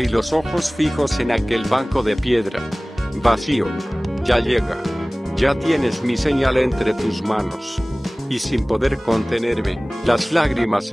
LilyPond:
<<
  \new Staff \with { instrumentName = "Horn section" } { \time 4/4 \key des \mixolydian \tempo 4 = 112 r8. <ges' bes' des''>16 r8 <ges' bes' des''>16 r16 <ges' bes' des''>16 r8 <ges' bes' des''>8. r8 | r8. <ges' bes' des''>16 r8 <ges' bes' des''>16 r16 <ges' bes' des''>16 r8 <ges' bes' des''>8. r8 | r8 <f' aes' des''>16 <aes' ces'' e''>16 <f' aes' des''>16 <f' aes' des''>16 r16 <f' aes' ces''>16 <aes f' aes'>16 r16 <f' aes' des''>8 r4 | r1 |
r8 <f' aes' des''>16 <aes' ces'' e''>16 <f' aes' des''>16 <f' aes' des''>16 r16 <f' aes' ces''>16 <aes f' aes'>16 r16 <f' aes' des''>8 r4 | }
  \new Staff \with { instrumentName = "Alto saxophone" } { \time 4/4 \key des \mixolydian r1 | r2. r8 des'16 f'16~ | f'16 aes'16 f'8 e'16 e'16 des'2 des'16 f'16~ | f'16 aes'16 f'8 aes'8 e'2 r8 |
r2. r8 des'16 f'16 | }
  \new Staff \with { instrumentName = "Clean electric guitar" } { \time 4/4 \key des \mixolydian r2 r16 <aes des' ges' bes'>16 r16 <aes des' ges' des''>16 r16 <aes des' ges' bes'>16 r16 <aes des' ges' bes'>16 | r2 r16 <aes des' ges' bes'>8 <aes des' ges' bes'>16 r4 | r4 <f ces' e' aes'>16 r4 <f ces' e' aes'>16 r16 <f ces' e' aes'>16 r4 | r8 <f ces' e' aes'>8 <f ces' e' bes'>16 r4 r16 <f ces' e' aes'>16 r4 <f ces' e' aes'>16 |
r4 <f ces' e' aes'>8 r8. <f ces' e' aes'>8 <f ces' e' aes'>16 r4 | }
  \new Staff \with { instrumentName = "String machine" } { \clef bass \time 4/4 \key des \mixolydian << { <ees ges des'>1~ | <ees ges des'>1 | r1 | r1 |
r1 | } \\ { bes1 | aes1 | r1 | r1 |
r1 | } >> }
  \new Staff \with { instrumentName = "Fingered electric bass" } { \clef bass \time 4/4 \key des \mixolydian aes,,16 r8 des,16 r8 ees,8 ges,16 r16 aes,16 r16 aes,16 r16 g,,16 r16 | aes,,16 r8 ees,16 r8 des,8 aes,16 r16 aes,16 fes,16 r16 ees,16 des,16 c,16 | des,8 des,16 r16 e,8 r16 e,16 des,8 r16 f,16 r8 e,16 c,16 | des,8 des,16 r16 f,8 r16 des,16 r8. des,16 r16 des16 r16 c,16 |
des,8 des,16 r16 e,8 r16 e,16 des,8 r16 e,16 r8 ces,16 c,16 | }
  \new DrumStaff \with { instrumentName = "Drums" } \drummode { \time 4/4 <hh bd>8 hh8 <hc hh sn>8 hh16 hh16 <hh bd>8 <hh bd>8 <hc hh sn>16 hh16 <hho bd>8 | <hh bd>8 hh8 <hc hh sn>8 <hh bd>16 hh16 <hh bd>8 hh8 sn16 tommh16 toml16 tomfh16 | <hh bd>8 <hho bd>8 <hc hh sn>8 hh16 hh16 <hh bd>8 hho8 <hc hh sn>16 hh16 <hho bd>8 | <hh bd>8 <hho bd>8 <hc hh sn>8 hh16 hh16 hh8 <hho bd>8 <hc hh sn>16 hh16 hho8 |
<hh bd>8 <hho bd>8 <hc hh sn>8 hh16 hh16 <hh bd>8 hho8 <hc hh sn>16 hh16 <hho bd>8 | }
>>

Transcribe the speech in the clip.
y los ojos fijos en aquel banco de piedra. Vacío. Ya llega. Ya tienes mi señal entre tus manos. Y sin poder contenerme, las lágrimas